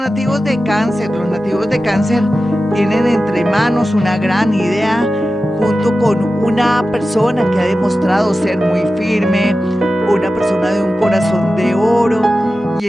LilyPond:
\new Staff \with { instrumentName = "Grand piano" } { \time 3/4 \key gis \minor \tempo 4 = 99 << { r2. | r2 r8 dis''8~ | dis''2 cis''4 | b'2 r4 |
b'2 dis''4 | cis''4 b'4 dis''4 | e''2 gis''4 | } \\ { \tuplet 3/2 { gis,8 dis8 b8 dis'8 gis'8 b'8 gis'8 dis'8 dis8 } | \tuplet 3/2 { gis,8 b8 dis8 dis'8 gis'8 b'8 gis'8 dis'8 dis8 } | \tuplet 3/2 { gis,8 dis8 b8 dis'8 gis'8 dis'8 gis'8 dis'8 dis8 } | \tuplet 3/2 { gis,8 b8 dis8 dis'8 gis'8 dis'8 gis'8 dis'8 dis8 } |
\tuplet 3/2 { fis,8 fis8 b8 dis'8 a'8 dis'8 a'8 dis'8 fis8 } | \tuplet 3/2 { fis,8 b8 fis8 dis'8 a'8 dis'8 a'8 dis'8 fis8 } | \tuplet 3/2 { gis,8 e8 gis8 b8 gis'8 b8 gis'8 b8 e8 } | } >> }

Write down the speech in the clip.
nativos de cáncer. Los nativos de cáncer tienen entre manos una gran idea junto con una persona que ha demostrado ser muy firme o una persona de un corazón de oro. Y